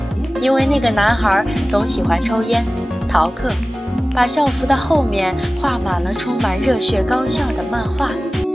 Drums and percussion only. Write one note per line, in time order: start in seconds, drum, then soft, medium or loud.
0.00 closed hi-hat soft
0.00 closed hi-hat medium
0.00 cabasa soft
0.11 kick loud
0.11 closed hi-hat medium
0.11 ride medium
0.11 cabasa soft
0.11 shaker medium
0.24 finger snap medium
0.24 snare loud
0.24 cabasa soft
0.24 shaker medium
0.35 closed hi-hat soft
0.35 open hi-hat loud
0.35 ride medium
0.35 cabasa medium
0.48 closed hi-hat medium
0.48 cabasa soft
0.48 shaker medium
0.59 kick loud
0.59 snare loud
0.59 clap loud
0.59 closed hi-hat medium
0.59 ride medium
0.59 cabasa soft
0.59 shaker medium
0.73 closed hi-hat soft
0.73 cabasa soft
0.84 open hi-hat medium
0.84 ride medium
0.84 cabasa medium
0.97 closed hi-hat medium
0.97 cabasa soft
1.08 kick loud
1.08 closed hi-hat medium
1.08 ride medium
1.08 cabasa soft
1.08 shaker loud
1.21 closed hi-hat soft
1.21 cabasa soft
1.32 finger snap medium
1.32 open hi-hat loud
1.32 ride medium
1.32 cabasa medium
1.32 shaker medium
1.45 closed hi-hat medium
1.45 cabasa soft
1.56 kick loud
1.56 snare loud
1.56 clap loud
1.56 closed hi-hat medium
1.56 ride medium
1.56 cabasa soft
1.56 shaker medium
1.70 finger snap medium
1.70 closed hi-hat soft
1.70 cabasa soft
1.80 kick medium
1.80 open hi-hat medium
1.80 ride medium
1.80 cabasa medium
1.80 shaker medium
1.94 closed hi-hat medium
1.94 closed hi-hat soft
1.94 cabasa soft
2.04 kick loud
2.04 closed hi-hat medium
2.04 ride medium
2.04 cabasa soft
2.04 shaker medium
2.19 closed hi-hat soft
2.19 cabasa soft
2.28 open hi-hat loud
2.28 ride medium
2.28 cabasa medium
2.28 shaker medium
2.42 closed hi-hat medium
2.42 closed hi-hat soft
2.42 cabasa soft
2.53 kick loud
2.53 snare loud
2.53 clap loud
2.53 closed hi-hat medium
2.53 ride medium
2.53 cabasa soft
2.53 shaker medium
2.67 closed hi-hat soft
2.67 cabasa soft
2.77 open hi-hat medium
2.77 ride medium
2.77 cabasa medium
2.77 shaker medium
2.91 snare soft
2.91 closed hi-hat medium
2.91 cabasa soft
3.01 kick loud
3.01 closed hi-hat medium
3.01 ride medium
3.01 cabasa soft
3.01 shaker loud
3.15 closed hi-hat soft
3.15 cabasa soft
3.25 finger snap medium
3.25 open hi-hat loud
3.25 ride medium
3.25 cabasa medium
3.25 shaker medium
3.39 closed hi-hat medium
3.39 closed hi-hat soft
3.39 cabasa soft
3.50 kick loud
3.50 snare loud
3.50 clap loud
3.50 closed hi-hat medium
3.50 ride medium
3.50 cabasa soft
3.50 shaker medium
3.63 finger snap medium
3.63 closed hi-hat soft
3.63 cabasa soft
3.74 open hi-hat medium
3.74 ride medium
3.74 cabasa medium
3.74 shaker medium
3.87 closed hi-hat medium
3.87 cabasa soft
3.98 kick loud
3.98 closed hi-hat medium
3.98 ride medium
3.98 cabasa soft
3.98 shaker medium
4.12 finger snap medium
4.12 cabasa soft
4.22 open hi-hat loud
4.22 ride medium
4.22 cabasa medium
4.22 shaker medium
4.36 closed hi-hat medium
4.36 cabasa soft
4.46 kick loud
4.46 snare loud
4.46 clap loud
4.46 closed hi-hat medium
4.46 ride medium
4.46 cabasa soft
4.46 shaker medium
4.59 closed hi-hat soft
4.59 cabasa soft
4.71 open hi-hat medium
4.71 ride medium
4.71 cabasa medium
4.84 closed hi-hat medium
4.84 cabasa soft
4.95 kick loud
4.95 closed hi-hat medium
4.95 ride medium
4.95 cabasa soft
4.95 shaker medium
5.08 closed hi-hat soft
5.08 cabasa soft
5.19 finger snap medium
5.19 open hi-hat loud
5.19 ride medium
5.19 cabasa medium
5.19 shaker medium
5.33 closed hi-hat medium
5.33 cabasa soft
5.43 kick loud
5.43 snare loud
5.43 clap loud
5.43 closed hi-hat medium
5.43 ride medium
5.43 cabasa soft
5.43 shaker loud
5.57 finger snap medium
5.57 closed hi-hat soft
5.57 cabasa soft
5.67 kick medium
5.67 open hi-hat medium
5.67 ride medium
5.67 cabasa medium
5.67 shaker medium
5.81 closed hi-hat soft
5.81 closed hi-hat medium
5.81 cabasa soft
5.91 kick loud
5.91 snare medium
5.91 closed hi-hat medium
5.91 ride medium
5.91 cabasa soft
5.91 shaker medium
5.98 snare loud
5.98 shaker medium
6.05 snare medium
6.05 cabasa soft
6.05 shaker medium
6.10 snare medium
6.10 shaker medium
6.16 open hi-hat loud
6.16 ride medium
6.16 cabasa medium
6.16 shaker medium
6.29 closed hi-hat soft
6.29 closed hi-hat medium
6.29 cabasa soft
6.39 kick loud
6.39 snare medium
6.39 clap loud
6.39 closed hi-hat medium
6.39 ride medium
6.39 cabasa soft
6.39 shaker medium
6.53 closed hi-hat soft
6.53 cabasa soft
6.64 open hi-hat medium
6.64 ride medium
6.64 cabasa medium
6.78 snare loud
6.78 closed hi-hat medium
6.78 cabasa soft
6.78 shaker medium
6.88 kick loud
6.88 closed hi-hat medium
6.88 ride medium
6.88 cabasa soft
6.88 shaker loud
7.02 closed hi-hat soft
7.02 cabasa soft
7.13 finger snap medium
7.13 open hi-hat loud
7.13 ride medium
7.13 cabasa medium
7.13 shaker medium
7.26 closed hi-hat medium
7.26 closed hi-hat soft
7.26 cabasa soft
7.36 kick loud
7.36 snare loud
7.36 clap loud
7.36 closed hi-hat medium
7.36 ride medium
7.36 cabasa soft
7.36 shaker medium
7.50 finger snap medium
7.50 closed hi-hat soft
7.50 cabasa soft
7.61 snare loud
7.61 open hi-hat medium
7.61 ride medium
7.61 cabasa medium
7.61 shaker medium
7.74 closed hi-hat medium
7.74 closed hi-hat soft
7.74 cabasa soft
7.85 kick loud
7.85 closed hi-hat medium
7.85 ride medium
7.85 cabasa soft
7.85 shaker medium
7.99 finger snap medium
7.99 snare loud
7.99 cabasa soft
7.99 shaker medium
8.09 closed hi-hat soft
8.09 open hi-hat loud
8.09 ride medium
8.09 cabasa medium
8.23 closed hi-hat medium
8.23 cabasa soft
8.23 shaker medium
8.34 kick loud
8.34 snare loud
8.34 clap loud
8.34 closed hi-hat medium
8.34 ride medium
8.34 cabasa soft
8.34 shaker medium